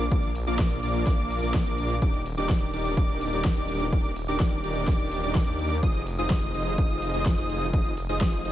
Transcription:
0.11 A#1 A#3 D4 F4 A#4 D5 D6, kick, closed hi-hat
0.23 closed hi-hat
0.35 open hi-hat
0.47 A#1 A#3 D4 F4 A#4 D5 D6, closed hi-hat
0.59 kick, snare, closed hi-hat
0.71 closed hi-hat
0.83 A#1 A#3 D4 F4 A#4 D5 D6, open hi-hat
0.95 closed hi-hat
1.07 A#1 A#3 D4 F4 A#4 D5 D6, kick, snare, closed hi-hat
1.19 closed hi-hat
1.31 open hi-hat
1.42 A#1 A#3 D4 F4 A#4 D5 D6, closed hi-hat
1.54 kick, snare, closed hi-hat
1.66 A#1 A#3 D4 F4 A#4 D5 D6, closed hi-hat
1.78 open hi-hat
1.90 closed hi-hat
2.02 D#1 D4 D#4 G4 A#4 D5 D6, kick, closed hi-hat
2.14 closed hi-hat
2.26 open hi-hat
2.38 D#1 D4 D#4 G4 A#4 D5 D6, closed hi-hat
2.49 kick, snare, closed hi-hat
2.62 closed hi-hat
2.73 D#1 D4 D#4 G4 A#4 D5 D6, open hi-hat
2.85 closed hi-hat
2.97 D#1 D4 D#4 G4 A#4 D5 D6, kick, closed hi-hat
3.09 closed hi-hat
3.21 open hi-hat
3.33 D#1 D4 D#4 G4 A#4 D5 D6, closed hi-hat
3.45 kick, snare, closed hi-hat
3.57 D#1 D4 D#4 G4 A#4 D5 D6, closed hi-hat
3.69 open hi-hat
3.81 closed hi-hat
3.92 D#1 D4 D#4 G4 A#4 D5 D6, kick, closed hi-hat
4.04 closed hi-hat
4.16 open hi-hat
4.28 D#1 D4 D#4 G4 A#4 D5 D6, closed hi-hat
4.40 kick, snare, closed hi-hat
4.52 closed hi-hat
4.64 D#1 D4 D#4 G4 A#4 D5 D6, open hi-hat
4.76 closed hi-hat
4.87 D#1 D4 D#4 G4 A#4 D5 D6, kick, snare, closed hi-hat
5.00 closed hi-hat
5.11 open hi-hat
5.23 D#1 D4 D#4 G4 A#4 D5 D6, closed hi-hat
5.35 kick, snare, closed hi-hat
5.47 D#2 D4 D#4 G4 A#4 D5 D6, closed hi-hat
5.59 open hi-hat
5.71 closed hi-hat
5.83 F1 D#4 F4 G#4 C5 D#5 D#6, kick, closed hi-hat
5.95 closed hi-hat
6.07 open hi-hat
6.19 F1 D#4 F4 G#4 C5 D#5 D#6, closed hi-hat
6.30 kick, snare, closed hi-hat
6.42 closed hi-hat
6.54 F1 D#4 F4 G#4 C5 D#5 D#6, open hi-hat
6.66 closed hi-hat
6.78 F1 D#4 F4 G#4 C5 D#5 D#6, kick, closed hi-hat
6.90 closed hi-hat
7.02 open hi-hat
7.14 F1 D#4 F4 G#4 C5 D#5 D#6, closed hi-hat
7.26 kick, snare, closed hi-hat
7.38 F1 D#4 F4 G#4 C5 D#5 D#6, closed hi-hat
7.50 open hi-hat
7.62 closed hi-hat
7.73 F1 D#4 F4 G#4 C5 D#5 D#6, kick, closed hi-hat
7.85 closed hi-hat
7.97 open hi-hat
8.09 F1 D#4 F4 G#4 C5 D#5 D#6, closed hi-hat
8.21 kick, snare, closed hi-hat
8.33 closed hi-hat
8.45 F1 D#4 F4 G#4 C5 D#5 D#6, open hi-hat

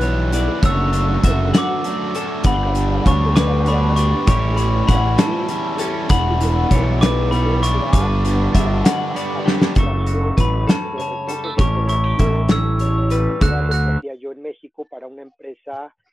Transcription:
Already playing: B1 E2 E3 G3 D4 F#4 F#6
0.01 E3 G3 B3 E4 C#5, closed hi-hat
0.32 E2 E3 G3 B3 E4 D5, closed hi-hat
0.62 F#1 F#2 D3 F#3 A3 D4 F#4 C#5 E6, kick, closed hi-hat
0.92 F#3 A3 D4 F#4, closed hi-hat
1.22 F#1 D3 F#3 A3 D4 F#4 E5, kick, closed hi-hat
1.53 F#3 A3 D4 F#4 F#5, snare, closed hi-hat
1.58 D6
1.84 F#2 F#3 A3 D4 F#4 D5, closed hi-hat
2.15 F#3 A3 C#4 D4 F#4 A4, closed hi-hat
2.44 G1 G2 G3 B3 D4 G4 F#5 B5, kick, closed hi-hat
2.75 G3 B3 D4 G4, closed hi-hat
3.05 D2 D3 G3 B3 D4 G4 C#5 C#6, kick, closed hi-hat
3.36 G3 B3 D4 G4 B4 D6, snare, closed hi-hat
3.66 G2 G3 B3 D4 G4 C#5 B5, closed hi-hat
3.96 G3 B3 D4 G4 D5 C#6, closed hi-hat
4.26 A1 A2 E3 G3 C#4 G4 C#5 C#6, kick, closed hi-hat
4.30 C#4 E4
4.57 E3 G3 C#4 E4 B5, closed hi-hat
4.87 A1 E3 G3 C#4 E4 F#5 B5, kick, closed hi-hat
5.18 E3 G3 C#4 E4 G5 A5, snare, closed hi-hat
5.49 E2 E3 G3 C#4 E4 E5, closed hi-hat
5.78 E3 G3 C#4 E4 A4, closed hi-hat
6.09 E1 E2 E3 G3 B3 E4 F#5 B5, kick, closed hi-hat
6.41 E3 G3 B3 E4, closed hi-hat
6.70 B1 E3 G3 B3 D4 E4 C#5, kick, closed hi-hat
7.01 E3 G3 B3 E4 B4 D6, snare, closed hi-hat
7.31 B2 E3 G3 B3 E4 C#5 B5, closed hi-hat
7.62 E3 G3 B3 D4 E4 D5 C#6, closed hi-hat
7.91 G1 G2 D3 G3 B3 D4 B4 D6, kick, closed hi-hat
8.24 D3 G3 B3 D4, closed hi-hat
8.52 G1 D3 G3 B3 D4 E5, kick, closed hi-hat
8.85 D3 G3 B3 D4 F#5, snare, closed hi-hat
9.14 G2 D3 G3 B3 D4 D5, closed hi-hat
9.45 D3 G3 B3 D4 G4, snare
9.62 snare
9.75 F#1 F#2 F#3 A3 C#4 F#4 A4 C#6, kick, closed hi-hat
10.06 F#4, closed hi-hat
10.36 A1 F#3 B4, kick, closed hi-hat
10.40 B5
10.67 C#4 A4 A5, snare, closed hi-hat
10.98 C#3 C#5 A5, closed hi-hat
11.28 G3 A4, closed hi-hat
11.44 A3
11.57 A1 A2 E3 G3 C#4 G4 C#5, kick, closed hi-hat
11.61 C#6
11.87 E4 C#6, closed hi-hat
12.04 G4
12.19 A1 E3 E5, kick, closed hi-hat
12.49 C#4 A4 E6, snare, closed hi-hat
12.79 E2 C#5, closed hi-hat
13.10 G3 B4, closed hi-hat
13.41 D2 D3 F#4 A4 F#6, kick, closed hi-hat
13.71 F#4 F#6, closed hi-hat

